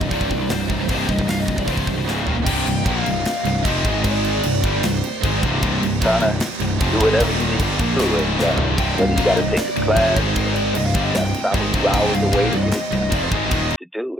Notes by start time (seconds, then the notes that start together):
Already playing: C2 G2 C3 G3 D#4
0.01 C2 G2, kick
0.09 C1 C2 G2 D5, kick, open hi-hat
0.13 C3
0.21 kick
0.31 C2 G2, kick
0.41 C2 G2
0.49 C1 C2 G2 C5, snare, open hi-hat
0.68 C1 C2 G2 C3 G3 D#4, kick
0.80 C2 G2
0.89 C1 C2 G2 C3 G3 D#4 C5, kick, open hi-hat
1.08 C1 G2 D#5, kick
1.12 C2 G2
1.19 C2 G2, kick
1.28 C1 C2 G2 F5, snare, open hi-hat
1.39 D#5
1.48 C1 C2 G2, kick
1.58 C2 G2 D5, kick
1.67 C1 C2 G2 C3 C5, kick, open hi-hat
1.77 kick
1.87 C2 G2, kick
1.98 C2 G2
2.07 C#1 C#2 G#2 C#3, snare
2.26 D#1 D#2 A#2 D#3, floor tom
2.33 D#2 A#2
2.37 D#2 A#2
2.42 C2 G2 C3 D5 D#5 G5
2.46 C1 C2 G2 C3 C4 G4, kick, crash
2.64 C1 C2 G2, crash
2.68 G2
2.84 A#1 A#2 F3 A#3 F5, kick, crash
2.89 A#2 F3 A#3
3.06 C1 C2 G2, crash
3.25 snare, crash
3.45 C1 C2 G2, crash
3.62 F1 F2 C3 F3 D#5, kick, crash
3.67 F2 C3 F3
3.85 G#1 G#2 D#3 G#3 D#4 A#4 G#5, kick, crash
4.04 D5, kick, crash
4.25 crash
4.41 C1 C4 D#4 G4 D5, crash
4.47 C2 G2
4.64 G1 G2 D3 G3, kick, crash
4.83 C1 C2 G2 C5, snare, crash
5.04 crash
5.22 G#1 G#2 D#3 G#3, kick, crash
5.26 G#3
5.43 C1 C2 G2 C3, kick, crash
5.63 C1 C2 G2 C3, kick, crash
5.81 C1 C2, crash
5.85 C2 G2
6.01 A#1 A#2 F3 A#3, kick, crash
6.20 C1 C2 G2, crash
6.40 snare, crash
6.60 C1 C2 G2, crash
6.80 F1 F2 C3 F3, kick, crash
7.01 G#1 G#2 D#3 G#3, kick, crash
7.19 D#1 D#2 A#2 D#3 A#3 F4, kick, crash
7.40 crash
7.58 G1 G2 C3 D3 G3 D4 D#4, kick, crash
7.79 A#1 A#2 F3 A#3, kick, crash
7.98 C#1 C#2 G#2 C#3 G#3 C#5, snare, crash
8.19 crash
8.38 C1 C2 G2 C3 C4 D#4 G4 D5, snare
8.58 floor tom
8.77 C1 C2 G2 C3 G5, kick, crash
8.98 C1 C2 G2 F5, crash
9.17 A#1 A#2 F3 A#3, kick, crash
9.37 C1 C2 G2 D#5, crash
9.57 D5, snare, crash
9.76 C1 C2 G2, crash
9.96 F1 F2 C3 F3 C5, kick, crash
10.16 G#1 G#2 D#3 G#3 D#4 A#4 G#5, kick, crash
10.36 C5, kick, crash
10.54 D5, crash
10.75 C1 C2 G2 C4 G4 C5 D#5, crash
10.84 F5
10.94 G1 G2 D3 G3, kick, crash
11.03 D#5
11.15 C1 C2 G2 G5, snare, crash
11.34 crash
11.54 G#1 G#2 D#3 G#3, kick, crash
11.73 C1 C2 G2 C3, kick, crash
11.93 C1 C2 G2 C3 G5, kick, crash
12.12 C1 C2 G2 F5, crash
12.32 A#1 A#2 F3 A#3, kick, crash
12.52 C1 C2 G2 D#5, crash
12.71 snare, crash
12.92 C1 C2 G2, crash
13.10 F1 F2 C3 F3 D5, kick, crash
13.23 C5
13.30 G#1 G#2 D#3 G#3 D#5, kick, crash
13.50 D#1 D#2 A#2 D#3, kick, crash
13.54 D#3 A#3 F4
13.70 crash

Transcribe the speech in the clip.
I mean, you know, just focus, man. Just trying to find that next thing. Trying to do whatever you need to do, and uh, whether you got to take a class or you know you got to travel two hours away to get it to do.